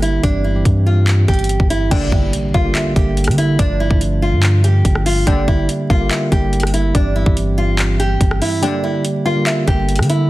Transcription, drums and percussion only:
0.03 closed hi-hat
0.23 kick, closed hi-hat
0.65 kick, closed hi-hat
1.07 clap, closed hi-hat
1.28 kick, closed hi-hat
1.34 closed hi-hat
1.39 closed hi-hat
1.44 closed hi-hat
1.49 closed hi-hat
1.60 kick
1.70 closed hi-hat
1.91 kick, closed hi-hat, crash
2.12 kick
2.33 closed hi-hat
2.54 kick
2.75 clap, closed hi-hat
2.96 kick, closed hi-hat
3.17 closed hi-hat
3.24 cross-stick, closed hi-hat
3.31 closed hi-hat
3.38 closed hi-hat
3.59 kick, closed hi-hat
3.91 kick
4.01 closed hi-hat
4.43 clap, closed hi-hat
4.64 closed hi-hat
4.85 kick, closed hi-hat
4.95 cross-stick
5.06 open hi-hat
5.27 kick, closed hi-hat
5.48 kick
5.69 closed hi-hat
5.90 kick
6.11 clap, closed hi-hat
6.32 kick, closed hi-hat
6.53 closed hi-hat
6.60 cross-stick, closed hi-hat
6.67 closed hi-hat
6.74 closed hi-hat
6.95 kick, closed hi-hat
7.26 kick
7.37 closed hi-hat
7.79 clap, closed hi-hat
8.00 closed hi-hat
8.21 kick, closed hi-hat
8.31 cross-stick
8.42 open hi-hat
8.63 closed hi-hat
9.05 closed hi-hat
9.47 clap, closed hi-hat
9.68 kick, closed hi-hat
9.89 closed hi-hat
9.96 cross-stick, closed hi-hat
10.03 closed hi-hat
10.10 closed hi-hat

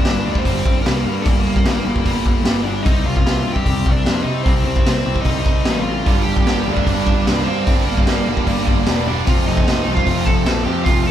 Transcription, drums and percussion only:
0.05 snare, open hi-hat
0.35 kick
0.45 kick, open hi-hat
0.66 kick
0.86 snare, open hi-hat
1.25 kick, open hi-hat
1.56 kick
1.65 snare, open hi-hat
1.96 kick
2.06 kick, open hi-hat
2.26 kick
2.45 snare, open hi-hat
2.86 kick, open hi-hat
3.16 kick
3.26 snare, open hi-hat
3.56 kick
3.66 kick, open hi-hat
3.86 kick
4.06 snare, open hi-hat
4.46 kick, open hi-hat
4.76 kick
4.86 snare, open hi-hat
5.16 kick
5.25 kick, open hi-hat
5.46 kick
5.65 snare, open hi-hat
6.06 kick, open hi-hat
6.37 kick
6.46 snare, open hi-hat
6.77 kick
6.87 kick, open hi-hat
7.07 kick
7.27 snare, open hi-hat
7.67 kick, open hi-hat
7.97 kick
8.07 snare, open hi-hat
8.37 kick
8.47 kick, open hi-hat
8.67 kick
8.86 snare, open hi-hat
9.27 kick, open hi-hat
9.57 kick
9.67 snare, open hi-hat
9.97 kick
10.07 kick, open hi-hat
10.27 kick
10.46 snare, open hi-hat
10.86 kick, open hi-hat

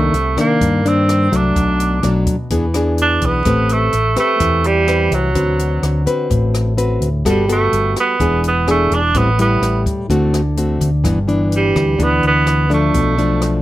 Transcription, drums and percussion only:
0.14 closed hi-hat
0.38 cross-stick, closed hi-hat
0.61 kick, closed hi-hat
0.86 closed hi-hat
1.09 cross-stick, closed hi-hat
1.33 closed hi-hat
1.56 kick, closed hi-hat
1.80 closed hi-hat
2.03 cross-stick, closed hi-hat
2.27 kick, closed hi-hat
2.50 kick, closed hi-hat
2.74 cross-stick, closed hi-hat
2.98 closed hi-hat
3.22 kick, closed hi-hat
3.45 kick, cross-stick, closed hi-hat
3.69 closed hi-hat
3.93 closed hi-hat
4.16 cross-stick, closed hi-hat
4.40 kick, closed hi-hat
4.64 closed hi-hat
4.88 cross-stick, closed hi-hat
5.12 closed hi-hat
5.35 kick, closed hi-hat
5.59 closed hi-hat
5.83 cross-stick, closed hi-hat
6.07 closed hi-hat
6.30 kick, closed hi-hat
6.54 cross-stick, closed hi-hat
6.78 closed hi-hat
7.02 closed hi-hat
7.25 kick, cross-stick, closed hi-hat
7.49 closed hi-hat
7.73 closed hi-hat
7.96 cross-stick, closed hi-hat
8.20 kick, closed hi-hat
8.44 closed hi-hat
8.68 cross-stick, closed hi-hat
8.92 closed hi-hat
9.14 kick, closed hi-hat
9.39 closed hi-hat
9.63 cross-stick, closed hi-hat
9.86 kick, closed hi-hat
10.10 kick, closed hi-hat
10.34 cross-stick, closed hi-hat
10.57 closed hi-hat
10.81 kick, closed hi-hat
11.05 kick, cross-stick, closed hi-hat
11.28 closed hi-hat
11.52 closed hi-hat
11.76 kick, cross-stick, closed hi-hat
11.99 kick, closed hi-hat
12.23 closed hi-hat
12.47 cross-stick, closed hi-hat
12.71 closed hi-hat
12.94 kick, closed hi-hat
13.18 closed hi-hat
13.42 cross-stick, closed hi-hat

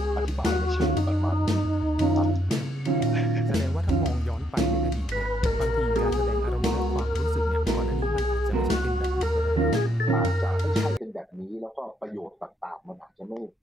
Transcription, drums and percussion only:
0.28 ride
0.44 snare, hi-hat pedal, ride
0.80 snare
0.97 ride
1.47 snare, hi-hat pedal, ride
1.99 ride
2.51 snare, hi-hat pedal, ride
2.85 ride
3.02 ride
3.54 snare, hi-hat pedal, ride
3.88 kick, ride
4.06 ride
4.57 snare, hi-hat pedal, ride
4.92 ride
5.09 ride
5.43 kick, ride
5.61 hi-hat pedal
5.95 ride
6.12 ride
6.64 snare, hi-hat pedal, ride
6.98 ride
7.15 ride
7.67 snare, hi-hat pedal, ride
8.18 ride
8.70 snare, hi-hat pedal, ride
9.04 ride
9.21 ride
9.72 snare, hi-hat pedal, ride
10.25 ride
10.59 ride
10.76 snare, hi-hat pedal, ride

